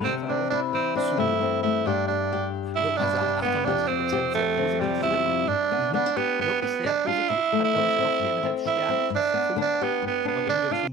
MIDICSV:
0, 0, Header, 1, 4, 480
1, 0, Start_track
1, 0, Tempo, 452830
1, 63, Time_signature, 4, 2, 24, 8
1, 11528, End_track
2, 0, Start_track
2, 0, Title_t, "Tenor saxophone"
2, 0, Program_c, 0, 66
2, 41, Note_on_c, 0, 60, 77
2, 154, Note_off_c, 0, 60, 0
2, 302, Note_on_c, 0, 62, 75
2, 522, Note_off_c, 0, 62, 0
2, 529, Note_on_c, 0, 62, 83
2, 639, Note_off_c, 0, 62, 0
2, 788, Note_on_c, 0, 60, 73
2, 1007, Note_off_c, 0, 60, 0
2, 1021, Note_on_c, 0, 62, 75
2, 1243, Note_off_c, 0, 62, 0
2, 1258, Note_on_c, 0, 64, 90
2, 1704, Note_off_c, 0, 64, 0
2, 1724, Note_on_c, 0, 64, 80
2, 1981, Note_on_c, 0, 62, 89
2, 1997, Note_off_c, 0, 64, 0
2, 2192, Note_off_c, 0, 62, 0
2, 2199, Note_on_c, 0, 62, 69
2, 2613, Note_off_c, 0, 62, 0
2, 2916, Note_on_c, 0, 64, 101
2, 3149, Note_on_c, 0, 62, 99
2, 3165, Note_off_c, 0, 64, 0
2, 3616, Note_off_c, 0, 62, 0
2, 3622, Note_on_c, 0, 59, 86
2, 3868, Note_on_c, 0, 62, 94
2, 3884, Note_off_c, 0, 59, 0
2, 4103, Note_on_c, 0, 60, 82
2, 4119, Note_off_c, 0, 62, 0
2, 4597, Note_off_c, 0, 60, 0
2, 4602, Note_on_c, 0, 57, 90
2, 5088, Note_on_c, 0, 55, 77
2, 5103, Note_off_c, 0, 57, 0
2, 5318, Note_off_c, 0, 55, 0
2, 5325, Note_on_c, 0, 64, 99
2, 5809, Note_on_c, 0, 62, 103
2, 5825, Note_off_c, 0, 64, 0
2, 6286, Note_off_c, 0, 62, 0
2, 6292, Note_on_c, 0, 62, 92
2, 6538, Note_on_c, 0, 59, 90
2, 6554, Note_off_c, 0, 62, 0
2, 6773, Note_off_c, 0, 59, 0
2, 6791, Note_on_c, 0, 59, 88
2, 7004, Note_off_c, 0, 59, 0
2, 7010, Note_on_c, 0, 59, 84
2, 7233, Note_off_c, 0, 59, 0
2, 7269, Note_on_c, 0, 62, 100
2, 7489, Note_on_c, 0, 65, 96
2, 7505, Note_off_c, 0, 62, 0
2, 7723, Note_on_c, 0, 64, 108
2, 7739, Note_off_c, 0, 65, 0
2, 8095, Note_off_c, 0, 64, 0
2, 8100, Note_on_c, 0, 64, 114
2, 9018, Note_off_c, 0, 64, 0
2, 9190, Note_on_c, 0, 64, 99
2, 9629, Note_off_c, 0, 64, 0
2, 9703, Note_on_c, 0, 62, 107
2, 10127, Note_off_c, 0, 62, 0
2, 10189, Note_on_c, 0, 62, 99
2, 10422, Note_on_c, 0, 59, 88
2, 10438, Note_off_c, 0, 62, 0
2, 10640, Note_off_c, 0, 59, 0
2, 10671, Note_on_c, 0, 59, 83
2, 10870, Note_off_c, 0, 59, 0
2, 10891, Note_on_c, 0, 59, 82
2, 11099, Note_off_c, 0, 59, 0
2, 11120, Note_on_c, 0, 62, 102
2, 11364, Note_on_c, 0, 65, 94
2, 11380, Note_off_c, 0, 62, 0
2, 11528, Note_off_c, 0, 65, 0
2, 11528, End_track
3, 0, Start_track
3, 0, Title_t, "Nylon-string guitar"
3, 0, Program_c, 1, 24
3, 50, Note_on_c, 1, 48, 67
3, 311, Note_on_c, 1, 60, 49
3, 550, Note_on_c, 1, 64, 72
3, 772, Note_on_c, 1, 52, 58
3, 774, Note_off_c, 1, 48, 0
3, 999, Note_off_c, 1, 60, 0
3, 1012, Note_on_c, 1, 60, 55
3, 1244, Note_on_c, 1, 43, 60
3, 1251, Note_on_c, 1, 57, 55
3, 1485, Note_off_c, 1, 60, 0
3, 1498, Note_on_c, 1, 60, 54
3, 1724, Note_off_c, 1, 57, 0
3, 1736, Note_on_c, 1, 57, 54
3, 1944, Note_off_c, 1, 43, 0
3, 1946, Note_off_c, 1, 52, 0
3, 1950, Note_off_c, 1, 57, 0
3, 1950, Note_off_c, 1, 60, 0
3, 1967, Note_on_c, 1, 43, 70
3, 1978, Note_off_c, 1, 64, 0
3, 1982, Note_on_c, 1, 67, 66
3, 2461, Note_off_c, 1, 67, 0
3, 2465, Note_on_c, 1, 67, 75
3, 2942, Note_on_c, 1, 62, 58
3, 3164, Note_off_c, 1, 43, 0
3, 3177, Note_on_c, 1, 43, 57
3, 3184, Note_on_c, 1, 59, 56
3, 3402, Note_off_c, 1, 67, 0
3, 3406, Note_on_c, 1, 67, 55
3, 3641, Note_off_c, 1, 59, 0
3, 3654, Note_on_c, 1, 59, 55
3, 3866, Note_off_c, 1, 59, 0
3, 3868, Note_off_c, 1, 43, 0
3, 3870, Note_off_c, 1, 62, 0
3, 3882, Note_on_c, 1, 41, 68
3, 3891, Note_off_c, 1, 67, 0
3, 3896, Note_on_c, 1, 67, 66
3, 4124, Note_on_c, 1, 60, 57
3, 4360, Note_off_c, 1, 67, 0
3, 4372, Note_on_c, 1, 67, 71
3, 4608, Note_on_c, 1, 53, 57
3, 4834, Note_off_c, 1, 60, 0
3, 4846, Note_on_c, 1, 60, 60
3, 5093, Note_on_c, 1, 48, 58
3, 5105, Note_on_c, 1, 55, 54
3, 5318, Note_off_c, 1, 41, 0
3, 5322, Note_on_c, 1, 40, 62
3, 5566, Note_off_c, 1, 40, 0
3, 5573, Note_on_c, 1, 41, 59
3, 5781, Note_off_c, 1, 53, 0
3, 5781, Note_off_c, 1, 60, 0
3, 5783, Note_off_c, 1, 67, 0
3, 5784, Note_off_c, 1, 48, 0
3, 5799, Note_off_c, 1, 41, 0
3, 5803, Note_on_c, 1, 43, 69
3, 6055, Note_off_c, 1, 55, 0
3, 6059, Note_on_c, 1, 59, 57
3, 6241, Note_off_c, 1, 43, 0
3, 6280, Note_off_c, 1, 59, 0
3, 6290, Note_on_c, 1, 50, 65
3, 6295, Note_on_c, 1, 59, 71
3, 6423, Note_off_c, 1, 59, 0
3, 6423, Note_on_c, 1, 62, 49
3, 6536, Note_on_c, 1, 67, 69
3, 6725, Note_off_c, 1, 50, 0
3, 6776, Note_on_c, 1, 43, 61
3, 7009, Note_off_c, 1, 62, 0
3, 7207, Note_off_c, 1, 43, 0
3, 7256, Note_on_c, 1, 50, 61
3, 7495, Note_on_c, 1, 62, 57
3, 7688, Note_off_c, 1, 50, 0
3, 7705, Note_off_c, 1, 62, 0
3, 7737, Note_on_c, 1, 48, 77
3, 7975, Note_on_c, 1, 57, 59
3, 8007, Note_off_c, 1, 67, 0
3, 8169, Note_off_c, 1, 48, 0
3, 8221, Note_on_c, 1, 52, 70
3, 8230, Note_on_c, 1, 60, 66
3, 8453, Note_off_c, 1, 60, 0
3, 8466, Note_on_c, 1, 60, 57
3, 8651, Note_off_c, 1, 52, 0
3, 8688, Note_on_c, 1, 43, 58
3, 8924, Note_off_c, 1, 60, 0
3, 8937, Note_on_c, 1, 60, 57
3, 9125, Note_off_c, 1, 43, 0
3, 9173, Note_on_c, 1, 52, 57
3, 9408, Note_off_c, 1, 60, 0
3, 9421, Note_on_c, 1, 60, 58
3, 9609, Note_off_c, 1, 52, 0
3, 9628, Note_off_c, 1, 57, 0
3, 9630, Note_off_c, 1, 60, 0
3, 9647, Note_on_c, 1, 43, 75
3, 9896, Note_on_c, 1, 59, 60
3, 10086, Note_off_c, 1, 43, 0
3, 10137, Note_on_c, 1, 50, 77
3, 10151, Note_on_c, 1, 62, 63
3, 10403, Note_on_c, 1, 67, 66
3, 10572, Note_off_c, 1, 50, 0
3, 10622, Note_on_c, 1, 43, 65
3, 10852, Note_off_c, 1, 62, 0
3, 10864, Note_on_c, 1, 62, 58
3, 11056, Note_off_c, 1, 43, 0
3, 11099, Note_on_c, 1, 50, 61
3, 11339, Note_off_c, 1, 62, 0
3, 11352, Note_on_c, 1, 62, 60
3, 11528, Note_off_c, 1, 50, 0
3, 11528, Note_off_c, 1, 59, 0
3, 11528, Note_off_c, 1, 62, 0
3, 11528, Note_off_c, 1, 67, 0
3, 11528, End_track
4, 0, Start_track
4, 0, Title_t, "Muted nylon-string guitar strokes"
4, 65, Note_on_c, 9, 29, 62
4, 171, Note_off_c, 9, 29, 0
4, 2233, Note_on_c, 9, 29, 54
4, 2339, Note_off_c, 9, 29, 0
4, 7022, Note_on_c, 9, 29, 56
4, 7128, Note_off_c, 9, 29, 0
4, 11528, End_track
0, 0, End_of_file